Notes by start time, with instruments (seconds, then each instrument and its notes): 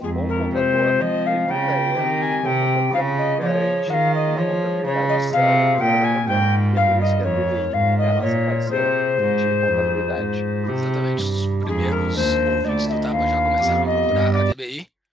0.00 cello F2, pipe organ F2 G#3 C4 F4, recorder G#4
0.29 recorder A#4
0.52 cello C3, pipe organ C3, recorder C5
1.01 cello F3, pipe organ F3, recorder D#5
1.26 recorder F5
1.50 cello C#3, pipe organ C#3, recorder G5
1.96 cello D#3, pipe organ D#3 C4 G4
2.22 recorder G#5
2.45 cello C3, pipe organ C3, recorder G5
2.91 cello C#3, pipe organ C#3 F4 G#4, recorder F5
3.18 recorder D#5
3.41 cello F3, pipe organ F3, recorder D5
3.46 recorder C#5
3.90 cello D#3, pipe organ D#3, recorder F5 F#5
4.15 recorder D#5
4.38 cello F3, pipe organ F3, recorder C#5
4.86 cello C#3, pipe organ C#3, recorder C#5
5.09 recorder D#5
5.33 cello C3, pipe organ C3, recorder F5
5.79 cello A#2, pipe organ A#2 F4 A#4, recorder G5
6.04 recorder G#5
6.28 cello G#2, pipe organ G#2, recorder G5
6.76 pipe organ G2, cello G2, recorder F5
7.01 recorder D#5
7.24 cello F2, pipe organ F2, recorder C#5
7.73 pipe organ G#2, cello G#2, recorder F5
7.98 recorder D#5
8.22 pipe organ A#2, cello A#2, recorder C#5
8.68 pipe organ C3 F4 G#4, cello C3, recorder C5
9.21 cello G#2, pipe organ G#2
9.70 pipe organ F2, cello F2
10.19 cello G#2, pipe organ G#2
10.65 pipe organ C3 E4 G4, cello C3
11.18 pipe organ G2, cello G2
11.63 pipe organ G#3 D4 F4
11.67 cello F2, pipe organ F2, recorder G#4
11.92 recorder A#4
12.16 cello D#2, pipe organ D#2, recorder C5
12.65 cello D2, pipe organ D2, recorder D5 D#5
12.89 recorder D#5 E5
13.13 pipe organ D#2, cello D#2, recorder F5
13.59 cello F2, pipe organ F2 B3 G4
13.85 recorder D#5
14.09 pipe organ G2, cello G2
14.33 recorder D5